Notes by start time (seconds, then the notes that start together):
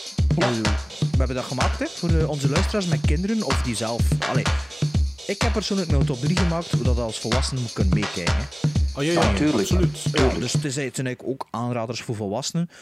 0.06 closed hi-hat, tambourine
0.18 kick, closed hi-hat, tambourine
0.30 closed hi-hat, high tom, tambourine
0.42 clap, open hi-hat
0.54 closed hi-hat, tambourine
0.66 kick, clap, closed hi-hat, tambourine
0.78 closed hi-hat, tambourine
0.90 open hi-hat
1.01 closed hi-hat, high tom, tambourine
1.13 kick, closed hi-hat, tambourine
1.26 tambourine
1.37 open hi-hat
1.49 closed hi-hat, tambourine
1.61 kick, clap, closed hi-hat, tambourine
1.73 closed hi-hat, tambourine
1.85 open hi-hat
1.97 closed hi-hat, tambourine
2.09 kick, closed hi-hat
2.20 closed hi-hat, high tom, tambourine
2.33 open hi-hat
2.45 closed hi-hat, high tom, tambourine
2.57 kick, clap, closed hi-hat, tambourine
2.68 closed hi-hat, tambourine
2.81 open hi-hat
2.92 closed hi-hat, high tom, tambourine
3.04 kick, closed hi-hat, tambourine
3.16 tambourine
3.28 open hi-hat
3.39 closed hi-hat, tambourine
3.51 kick, clap, closed hi-hat, tambourine
3.64 closed hi-hat, tambourine
3.76 open hi-hat
3.87 closed hi-hat, tambourine
3.99 kick, closed hi-hat, tambourine
4.10 closed hi-hat, high tom, tambourine
4.23 clap, open hi-hat
4.35 closed hi-hat, high tom, tambourine
4.46 kick, clap, closed hi-hat, tambourine
4.59 closed hi-hat, tambourine
4.70 open hi-hat
4.82 closed hi-hat, high tom, tambourine
4.94 kick, closed hi-hat, tambourine
5.06 tambourine
5.18 open hi-hat
5.30 closed hi-hat, tambourine
5.42 kick, clap, closed hi-hat, tambourine
5.54 closed hi-hat, tambourine
5.66 open hi-hat
5.77 closed hi-hat, tambourine
5.90 kick, closed hi-hat, tambourine
6.01 closed hi-hat, high tom, tambourine
6.13 open hi-hat
6.25 closed hi-hat, high tom, tambourine
6.37 kick, clap, closed hi-hat
6.49 closed hi-hat, tambourine
6.61 open hi-hat
6.73 closed hi-hat, high tom, tambourine
6.85 kick, closed hi-hat, tambourine
6.97 tambourine
7.09 open hi-hat
7.21 closed hi-hat, tambourine
7.32 kick, clap, closed hi-hat, tambourine
7.44 closed hi-hat, tambourine
7.56 open hi-hat
7.68 closed hi-hat, tambourine
7.80 kick, closed hi-hat, tambourine
7.91 closed hi-hat, high tom, tambourine
8.04 clap, open hi-hat
8.16 closed hi-hat, tambourine
8.28 kick, clap, closed hi-hat, tambourine
8.40 closed hi-hat, tambourine
8.52 open hi-hat
8.63 closed hi-hat, high tom, tambourine
8.75 kick, closed hi-hat, tambourine
8.88 tambourine
9.00 open hi-hat
9.11 closed hi-hat, tambourine
9.23 kick, clap, closed hi-hat
9.34 closed hi-hat, tambourine
9.47 open hi-hat
9.58 closed hi-hat, tambourine
9.71 kick, closed hi-hat, tambourine
9.82 closed hi-hat, high tom, tambourine
9.95 open hi-hat
10.06 closed hi-hat, high tom, tambourine
10.18 kick, clap, closed hi-hat, tambourine
10.30 closed hi-hat, tambourine
10.43 open hi-hat
10.54 closed hi-hat, high tom, tambourine